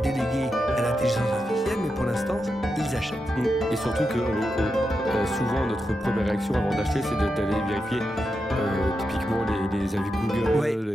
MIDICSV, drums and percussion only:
0, 0, Header, 1, 2, 480
1, 0, Start_track
1, 0, Key_signature, 1, "major"
1, 0, Tempo, 325910
1, 2429, Time_signature, 12, 3, 24, 8
1, 15618, End_track
2, 0, Start_track
2, 0, Title_t, "Calabash"
2, 27, Note_on_c, 9, 36, 57
2, 175, Note_off_c, 9, 36, 0
2, 513, Note_on_c, 9, 38, 18
2, 636, Note_off_c, 9, 38, 0
2, 636, Note_on_c, 9, 38, 47
2, 784, Note_off_c, 9, 38, 0
2, 997, Note_on_c, 9, 36, 62
2, 997, Note_on_c, 9, 38, 20
2, 1145, Note_off_c, 9, 36, 0
2, 1145, Note_off_c, 9, 38, 0
2, 1351, Note_on_c, 9, 38, 44
2, 1478, Note_on_c, 9, 36, 33
2, 1499, Note_off_c, 9, 38, 0
2, 1625, Note_off_c, 9, 36, 0
2, 1719, Note_on_c, 9, 36, 41
2, 1867, Note_off_c, 9, 36, 0
2, 1951, Note_on_c, 9, 38, 51
2, 2098, Note_off_c, 9, 38, 0
2, 2190, Note_on_c, 9, 38, 49
2, 2337, Note_off_c, 9, 38, 0
2, 2439, Note_on_c, 9, 36, 55
2, 2586, Note_off_c, 9, 36, 0
2, 2796, Note_on_c, 9, 38, 49
2, 2899, Note_on_c, 9, 36, 50
2, 2943, Note_off_c, 9, 38, 0
2, 3046, Note_off_c, 9, 36, 0
2, 3144, Note_on_c, 9, 38, 16
2, 3277, Note_off_c, 9, 38, 0
2, 3277, Note_on_c, 9, 38, 17
2, 3401, Note_on_c, 9, 36, 51
2, 3424, Note_off_c, 9, 38, 0
2, 3523, Note_on_c, 9, 38, 43
2, 3549, Note_off_c, 9, 36, 0
2, 3630, Note_off_c, 9, 38, 0
2, 3630, Note_on_c, 9, 38, 16
2, 3777, Note_off_c, 9, 38, 0
2, 3872, Note_on_c, 9, 36, 51
2, 4020, Note_off_c, 9, 36, 0
2, 4115, Note_on_c, 9, 38, 19
2, 4241, Note_off_c, 9, 38, 0
2, 4241, Note_on_c, 9, 38, 37
2, 4350, Note_on_c, 9, 36, 55
2, 4388, Note_off_c, 9, 38, 0
2, 4480, Note_on_c, 9, 38, 17
2, 4497, Note_off_c, 9, 36, 0
2, 4627, Note_off_c, 9, 38, 0
2, 4708, Note_on_c, 9, 38, 15
2, 4826, Note_on_c, 9, 36, 56
2, 4856, Note_off_c, 9, 38, 0
2, 4946, Note_on_c, 9, 38, 46
2, 4973, Note_off_c, 9, 36, 0
2, 5093, Note_off_c, 9, 38, 0
2, 5298, Note_on_c, 9, 36, 60
2, 5445, Note_off_c, 9, 36, 0
2, 5660, Note_on_c, 9, 38, 49
2, 5779, Note_on_c, 9, 36, 58
2, 5808, Note_off_c, 9, 38, 0
2, 5927, Note_off_c, 9, 36, 0
2, 6021, Note_on_c, 9, 38, 14
2, 6133, Note_off_c, 9, 38, 0
2, 6133, Note_on_c, 9, 38, 20
2, 6253, Note_on_c, 9, 36, 53
2, 6280, Note_off_c, 9, 38, 0
2, 6375, Note_on_c, 9, 38, 46
2, 6400, Note_off_c, 9, 36, 0
2, 6504, Note_off_c, 9, 38, 0
2, 6504, Note_on_c, 9, 38, 20
2, 6652, Note_off_c, 9, 38, 0
2, 6745, Note_on_c, 9, 36, 62
2, 6893, Note_off_c, 9, 36, 0
2, 6991, Note_on_c, 9, 38, 17
2, 7110, Note_off_c, 9, 38, 0
2, 7110, Note_on_c, 9, 38, 46
2, 7228, Note_on_c, 9, 36, 62
2, 7257, Note_off_c, 9, 38, 0
2, 7375, Note_off_c, 9, 36, 0
2, 7603, Note_on_c, 9, 38, 21
2, 7711, Note_off_c, 9, 38, 0
2, 7711, Note_on_c, 9, 36, 63
2, 7711, Note_on_c, 9, 38, 18
2, 7829, Note_off_c, 9, 38, 0
2, 7829, Note_on_c, 9, 38, 49
2, 7859, Note_off_c, 9, 36, 0
2, 7977, Note_off_c, 9, 38, 0
2, 8192, Note_on_c, 9, 36, 67
2, 8339, Note_off_c, 9, 36, 0
2, 8556, Note_on_c, 9, 38, 52
2, 8676, Note_on_c, 9, 36, 64
2, 8704, Note_off_c, 9, 38, 0
2, 8823, Note_off_c, 9, 36, 0
2, 8909, Note_on_c, 9, 38, 18
2, 9038, Note_off_c, 9, 38, 0
2, 9038, Note_on_c, 9, 38, 18
2, 9153, Note_on_c, 9, 36, 59
2, 9185, Note_off_c, 9, 38, 0
2, 9278, Note_on_c, 9, 38, 46
2, 9301, Note_off_c, 9, 36, 0
2, 9397, Note_off_c, 9, 38, 0
2, 9397, Note_on_c, 9, 38, 19
2, 9544, Note_off_c, 9, 38, 0
2, 9634, Note_on_c, 9, 36, 64
2, 9781, Note_off_c, 9, 36, 0
2, 9868, Note_on_c, 9, 38, 19
2, 9991, Note_off_c, 9, 38, 0
2, 9991, Note_on_c, 9, 38, 51
2, 10113, Note_on_c, 9, 36, 62
2, 10139, Note_off_c, 9, 38, 0
2, 10228, Note_on_c, 9, 38, 20
2, 10260, Note_off_c, 9, 36, 0
2, 10375, Note_off_c, 9, 38, 0
2, 10481, Note_on_c, 9, 38, 18
2, 10593, Note_off_c, 9, 38, 0
2, 10593, Note_on_c, 9, 36, 72
2, 10593, Note_on_c, 9, 38, 20
2, 10717, Note_off_c, 9, 38, 0
2, 10717, Note_on_c, 9, 38, 52
2, 10740, Note_off_c, 9, 36, 0
2, 10864, Note_off_c, 9, 38, 0
2, 11081, Note_on_c, 9, 36, 68
2, 11228, Note_off_c, 9, 36, 0
2, 11441, Note_on_c, 9, 38, 49
2, 11589, Note_off_c, 9, 38, 0
2, 11667, Note_on_c, 9, 38, 22
2, 11798, Note_off_c, 9, 38, 0
2, 11798, Note_on_c, 9, 38, 20
2, 11945, Note_off_c, 9, 38, 0
2, 12048, Note_on_c, 9, 36, 65
2, 12196, Note_off_c, 9, 36, 0
2, 12526, Note_on_c, 9, 36, 65
2, 12526, Note_on_c, 9, 38, 21
2, 12673, Note_off_c, 9, 36, 0
2, 12673, Note_off_c, 9, 38, 0
2, 12883, Note_on_c, 9, 38, 52
2, 12996, Note_on_c, 9, 36, 64
2, 13030, Note_off_c, 9, 38, 0
2, 13143, Note_off_c, 9, 36, 0
2, 13241, Note_on_c, 9, 38, 19
2, 13388, Note_off_c, 9, 38, 0
2, 13480, Note_on_c, 9, 36, 72
2, 13593, Note_on_c, 9, 38, 55
2, 13628, Note_off_c, 9, 36, 0
2, 13740, Note_off_c, 9, 38, 0
2, 13963, Note_on_c, 9, 36, 53
2, 13963, Note_on_c, 9, 38, 46
2, 14110, Note_off_c, 9, 36, 0
2, 14110, Note_off_c, 9, 38, 0
2, 14323, Note_on_c, 9, 38, 40
2, 14444, Note_on_c, 9, 36, 43
2, 14471, Note_off_c, 9, 38, 0
2, 14592, Note_off_c, 9, 36, 0
2, 14684, Note_on_c, 9, 38, 51
2, 14832, Note_off_c, 9, 38, 0
2, 14924, Note_on_c, 9, 36, 52
2, 14924, Note_on_c, 9, 38, 15
2, 15046, Note_off_c, 9, 38, 0
2, 15046, Note_on_c, 9, 38, 37
2, 15071, Note_off_c, 9, 36, 0
2, 15193, Note_off_c, 9, 38, 0
2, 15408, Note_on_c, 9, 36, 57
2, 15408, Note_on_c, 9, 38, 57
2, 15525, Note_off_c, 9, 38, 0
2, 15525, Note_on_c, 9, 38, 18
2, 15555, Note_off_c, 9, 36, 0
2, 15618, Note_off_c, 9, 38, 0
2, 15618, End_track
0, 0, End_of_file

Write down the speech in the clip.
déléguées à l'intelligence artificielle mais pour l'instant ils achètent mm. et surtout que on, euh, souvent notre première réaction avant d'acheter c'est d'aller vérifier euh, typiquement les, avis Google,